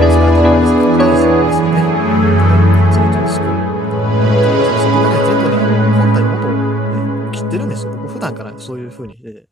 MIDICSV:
0, 0, Header, 1, 3, 480
1, 0, Start_track
1, 0, Key_signature, 3, "major"
1, 0, Tempo, 500000
1, 8762, End_track
2, 0, Start_track
2, 0, Title_t, "Synth keys"
2, 0, Program_c, 0, 88
2, 0, Control_c, 0, 64, 127
2, 0, Note_on_c, 0, 59, 88
2, 0, Note_on_c, 0, 62, 80
2, 0, Note_on_c, 0, 64, 84
2, 0, Note_on_c, 0, 68, 80
2, 0, Note_on_c, 0, 71, 98
2, 0, Note_on_c, 0, 74, 94
2, 9, Note_off_c, 0, 59, 0
2, 9, Note_on_c, 0, 59, 80
2, 13, Note_off_c, 0, 62, 0
2, 13, Note_on_c, 0, 62, 78
2, 16, Note_off_c, 0, 64, 0
2, 16, Note_on_c, 0, 64, 80
2, 19, Note_off_c, 0, 68, 0
2, 19, Note_on_c, 0, 68, 75
2, 22, Note_off_c, 0, 74, 0
2, 22, Note_on_c, 0, 74, 92
2, 331, Note_off_c, 0, 59, 0
2, 333, Note_off_c, 0, 62, 0
2, 334, Note_off_c, 0, 64, 0
2, 336, Note_off_c, 0, 68, 0
2, 338, Note_off_c, 0, 74, 0
2, 421, Note_on_c, 0, 59, 83
2, 425, Note_on_c, 0, 62, 77
2, 428, Note_on_c, 0, 64, 79
2, 431, Note_on_c, 0, 68, 77
2, 436, Note_off_c, 0, 71, 0
2, 436, Note_on_c, 0, 71, 91
2, 823, Note_off_c, 0, 59, 0
2, 825, Note_off_c, 0, 62, 0
2, 827, Note_off_c, 0, 64, 0
2, 829, Note_off_c, 0, 68, 0
2, 831, Note_off_c, 0, 71, 0
2, 946, Note_on_c, 0, 59, 88
2, 950, Note_on_c, 0, 62, 78
2, 953, Note_on_c, 0, 64, 84
2, 955, Note_on_c, 0, 68, 80
2, 960, Note_on_c, 0, 73, 100
2, 1252, Note_off_c, 0, 59, 0
2, 1253, Note_off_c, 0, 62, 0
2, 1255, Note_off_c, 0, 64, 0
2, 1256, Note_off_c, 0, 68, 0
2, 1258, Note_off_c, 0, 73, 0
2, 1331, Control_c, 0, 64, 0
2, 8762, End_track
3, 0, Start_track
3, 0, Title_t, "Analog synth pad"
3, 0, Program_c, 1, 89
3, 0, Note_on_c, 1, 40, 78
3, 0, Note_on_c, 1, 52, 70
3, 0, Note_on_c, 1, 62, 75
3, 0, Note_on_c, 1, 68, 85
3, 1278, Note_off_c, 1, 62, 0
3, 1296, Note_off_c, 1, 40, 0
3, 1316, Note_on_c, 1, 42, 75
3, 1316, Note_on_c, 1, 57, 72
3, 3372, Note_off_c, 1, 68, 0
3, 3373, Note_off_c, 1, 52, 0
3, 3390, Note_off_c, 1, 42, 0
3, 3390, Note_off_c, 1, 57, 0
3, 3410, Note_on_c, 1, 56, 70
3, 3411, Note_on_c, 1, 61, 69
3, 3412, Note_on_c, 1, 45, 80
3, 3412, Note_on_c, 1, 71, 89
3, 7972, Note_off_c, 1, 56, 0
3, 7973, Note_off_c, 1, 61, 0
3, 7974, Note_off_c, 1, 45, 0
3, 7974, Note_off_c, 1, 71, 0
3, 8762, End_track
0, 0, End_of_file